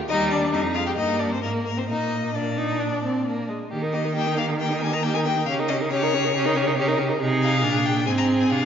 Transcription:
0.09 0.55 D#2 medium
0.09 0.50 G3 medium
0.09 0.33 D#4 loud
0.09 0.30 D#5 loud
0.30 0.55 D4 medium
0.30 0.52 D5 medium
0.52 0.97 F2 medium
0.52 0.60 G3 medium
0.52 0.76 D#4 loud
0.52 0.61 D#5 loud
0.74 0.99 G#3 medium
0.74 0.86 F4 medium
0.74 0.86 F5 medium
0.86 0.91 G4 medium
0.86 0.91 G5 medium
0.96 1.44 G2 medium
0.96 1.41 A#3 medium
0.96 1.22 D#4 medium
0.96 1.20 D#5 loud
1.19 1.33 D4 medium
1.19 1.31 D5 medium
1.32 1.42 C4 medium
1.32 1.42 C5 medium
1.42 1.90 G#2 medium
1.42 1.87 A#3 medium
1.42 1.64 A#3 medium
1.42 1.50 A#4 medium
1.65 1.70 A#3 medium
1.65 1.79 A#4 medium
1.77 1.81 C4 medium
1.77 1.88 C5 medium
1.88 3.50 A#2 medium
1.88 2.34 A#3 medium
1.88 2.34 D#4 medium
1.88 2.36 D#5 medium
2.34 2.59 A#3 medium
2.34 3.46 D4 medium
2.34 3.48 D5 medium
2.57 2.82 D#4 medium
2.80 3.03 D4 medium
3.04 3.25 C4 medium
3.26 3.50 A#3 medium
3.48 3.71 G#3 medium
3.71 5.43 D#3 medium
3.71 3.84 A#3 medium
3.71 3.83 G4 medium
3.82 3.95 D#4 medium
3.82 3.95 A#4 medium
3.93 4.06 A#3 medium
3.93 4.06 G4 medium
3.93 4.14 D#5 medium
4.04 4.15 D#4 medium
4.04 4.15 A#4 medium
4.15 4.28 A#3 medium
4.15 4.28 G4 medium
4.15 4.37 G5 loud
4.27 4.39 D#4 medium
4.27 4.39 A#4 medium
4.37 4.50 A#3 medium
4.37 4.51 G4 medium
4.37 4.45 F5 loud
4.48 4.59 D#4 medium
4.48 4.60 A#4 medium
4.59 4.72 A#3 medium
4.59 4.74 G4 medium
4.59 4.80 G5 loud
4.70 4.83 D#4 medium
4.70 4.85 A#4 medium
4.81 4.94 A#3 medium
4.81 4.95 G4 medium
4.81 4.94 G#5 loud
4.93 5.03 D#4 medium
4.93 5.04 A#4 medium
4.93 5.05 A#5 loud
5.03 5.16 A#3 medium
5.03 5.17 G4 medium
5.03 5.14 G5 loud
5.14 5.27 D#4 medium
5.14 5.29 A#4 medium
5.14 5.19 G#5 loud
5.25 5.38 A#3 medium
5.25 5.39 G4 medium
5.25 5.45 G5 loud
5.36 5.47 D#4 medium
5.36 5.48 A#4 medium
5.45 7.17 C#3 loud
5.45 5.60 C#4 medium
5.45 5.61 G4 medium
5.45 5.53 F5 loud
5.59 5.71 D#4 medium
5.59 5.71 A#4 medium
5.68 5.82 C#4 medium
5.68 5.82 G4 medium
5.68 5.76 D#5 loud
5.80 5.91 D#4 medium
5.80 5.91 A#4 medium
5.90 6.04 C#4 medium
5.90 6.05 G4 medium
5.90 6.96 C#5 loud
6.02 6.15 D#4 medium
6.02 6.16 A#4 medium
6.14 6.26 C#4 medium
6.14 6.26 G4 medium
6.24 6.34 D#4 medium
6.24 6.35 A#4 medium
6.34 6.47 C#4 medium
6.34 6.47 G4 medium
6.45 6.57 D#4 medium
6.45 6.58 A#4 medium
6.56 6.68 C#4 medium
6.56 6.69 G4 medium
6.67 6.76 D#4 medium
6.67 6.76 A#4 medium
6.77 6.89 C#4 medium
6.77 6.89 G4 medium
6.87 7.00 D#4 medium
6.87 7.00 A#4 medium
6.98 7.10 C#4 medium
6.98 7.11 G4 medium
7.09 7.20 D#4 medium
7.09 7.20 A#4 medium
7.20 7.65 C3 loud
7.20 7.65 D#4 medium
7.20 8.03 G#4 loud
7.42 7.87 F5 loud
7.63 8.08 A#2 medium
7.63 8.07 D4 medium
7.85 8.06 G5 loud
8.07 8.53 G#2 loud
8.07 8.53 C4 medium
8.07 8.65 G#4 medium
8.07 8.11 G#5 loud
8.18 8.26 A#5 loud
8.40 8.51 G#5 medium
8.50 8.65 C3 medium
8.50 8.65 D4 medium
8.50 8.65 F5 loud

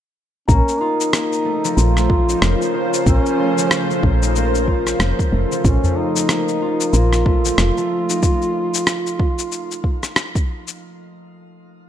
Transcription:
0.48 0.62 A#1 loud
0.48 8.19 C#3 medium
0.48 8.19 F3 medium
0.48 1.13 A#3 medium
0.48 0.83 C#4 medium
0.48 8.19 F4 medium
0.48 8.19 C5 medium
0.48 10.82 A#5 medium
0.48 kick loud
0.48 shaker medium
0.68 shaker soft
0.81 1.79 D#4 loud
0.81 2.74 F4 medium
1.00 shaker medium
1.13 1.51 A#3 medium
1.13 cross-stick loud
1.13 shaker medium
1.33 shaker soft
1.45 1.96 A3 medium
1.64 3.57 F3 medium
1.64 shaker medium
1.77 2.36 A#1 medium
1.77 2.74 F4 loud
1.77 shaker soft
1.97 2.48 A3 medium
1.97 cross-stick soft
1.97 shaker soft
2.10 kick medium
2.29 4.22 D#4 medium
2.29 shaker medium
2.42 2.55 F1 medium
2.42 3.06 A#3 medium
2.42 cross-stick medium
2.42 shaker medium
2.62 shaker soft
2.74 4.68 F4 medium
2.94 shaker medium
3.06 3.20 A#1 medium
3.06 3.45 A#3 medium
3.06 3.99 C#4 loud
3.06 kick loud
3.06 shaker medium
3.26 shaker soft
3.39 3.90 A3 medium
3.58 5.51 F3 medium
3.58 shaker medium
3.71 cross-stick loud
3.71 shaker soft
3.90 4.42 A3 medium
3.90 shaker soft
4.03 4.94 A#1 medium
4.03 kick loud
4.22 6.16 D#4 medium
4.22 shaker medium
4.36 5.00 A#3 medium
4.36 shaker soft
4.55 shaker soft
4.68 6.61 F4 medium
4.68 kick medium
4.87 cross-stick soft
4.87 shaker medium
5.00 5.13 F1 loud
5.00 5.39 A#3 medium
5.00 cross-stick medium
5.00 shaker soft
5.19 kick loud
5.19 shaker soft
5.32 5.46 F1 loud
5.32 5.84 A3 medium
5.52 7.44 F3 medium
5.52 shaker medium
5.65 5.78 A#1 loud
5.65 5.99 C#4 medium
5.65 kick loud
5.65 shaker medium
5.84 6.36 A3 medium
5.84 udu loud
5.84 shaker soft
5.97 6.95 D#4 loud
6.16 8.09 D#4 medium
6.16 shaker medium
6.29 6.93 A#3 medium
6.29 cross-stick loud
6.29 shaker medium
6.48 shaker soft
6.62 9.14 F4 medium
6.81 shaker medium
6.93 7.52 A#1 medium
6.93 7.32 A#3 medium
6.93 10.16 F4 loud
6.93 shaker medium
7.13 cross-stick soft
7.13 shaker soft
7.26 7.77 A3 medium
7.26 kick loud
7.45 10.86 F3 medium
7.45 shaker medium
7.58 7.71 F1 medium
7.58 cross-stick medium
7.58 shaker medium
7.77 11.10 A3 medium
7.77 shaker soft
8.09 10.80 D#4 medium
8.09 shaker medium
8.23 kick loud
8.23 shaker medium
8.42 shaker soft
8.74 shaker medium
8.87 cross-stick medium
8.87 shaker medium
9.07 shaker soft
9.19 kick loud
9.39 shaker medium
9.52 shaker medium
9.71 shaker soft
9.84 kick medium
10.03 cross-stick soft
10.03 shaker medium
10.16 cross-stick medium
10.16 shaker medium
10.35 kick loud
10.35 shaker soft
10.68 shaker medium

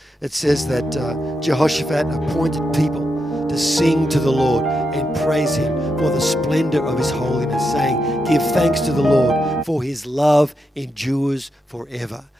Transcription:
0.45 1.98 D#2 soft
0.58 0.80 G4 soft
0.73 0.94 D#4 soft
0.87 1.08 A#3 soft
1.01 1.21 G4 soft
1.14 1.48 D#4 soft
1.38 1.58 G4 soft
1.49 1.70 D#4 soft
1.62 1.83 A#3 soft
1.74 1.96 G4 soft
1.87 2.01 D#4 soft
1.99 3.76 D#2 soft
2.13 2.36 G#4 soft
2.27 2.50 D4 soft
2.42 2.65 A#3 soft
2.55 2.79 G#4 soft
2.69 3.15 D4 soft
3.02 3.27 G#4 soft
3.16 3.43 D4 soft
3.31 3.59 A#3 soft
3.49 3.75 G#4 soft
3.65 3.81 D4 soft
3.77 5.40 D#2 soft
3.77 4.37 A#4 medium
3.95 4.19 G4 soft
4.10 4.33 D#4 soft
4.25 4.47 A#3 soft
4.38 4.61 G4 soft
4.38 4.65 G5 medium
4.54 4.94 D#4 soft
4.65 5.18 F5 medium
4.80 5.01 G4 soft
4.95 5.15 D#4 soft
5.08 5.28 A#3 soft
5.20 5.42 G4 soft
5.20 5.46 D#5 medium
5.35 5.47 D#4 soft
5.45 6.99 D#2 soft
5.45 5.98 D5 medium
5.61 5.81 F4 soft
5.74 5.94 C4 soft
5.87 6.07 G#3 soft
5.98 6.20 F4 soft
5.98 6.24 C5 medium
6.12 6.49 C4 soft
6.22 6.74 A#4 medium
6.38 6.58 F4 soft
6.51 6.71 C4 soft
6.64 6.84 G#3 soft
6.75 6.97 F4 soft
6.75 7.01 G#4 soft
6.91 7.02 C4 soft
7.00 8.51 D2 soft
7.00 7.52 A#4 medium
7.15 7.35 F4 soft
7.29 7.49 A#3 soft
7.41 7.61 G#3 soft
7.53 7.74 F4 soft
7.53 7.78 G#5 medium
7.67 8.05 A#3 soft
7.78 8.29 G5 medium
7.92 8.12 F4 soft
8.06 8.25 A#3 soft
8.18 8.38 G#3 soft
8.27 8.49 F4 soft
8.27 8.53 F5 medium
8.44 8.56 A#3 soft
8.52 9.65 D#2 soft
8.52 9.03 D#5 medium
8.70 8.89 D#4 soft
8.81 9.01 A#3 soft
8.94 9.13 G3 soft
9.04 9.26 D#4 soft
9.04 9.30 D#5 medium
9.18 9.54 A#3 soft
9.30 9.65 G5 medium
9.44 9.63 D#4 soft
9.56 9.65 A#3 soft

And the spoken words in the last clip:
it says that uh, Jehoshaphat appointed people to sing to the Lord and praise him for the splendor of his holiness, saying, Give thanks to the Lord, for his love endures forever.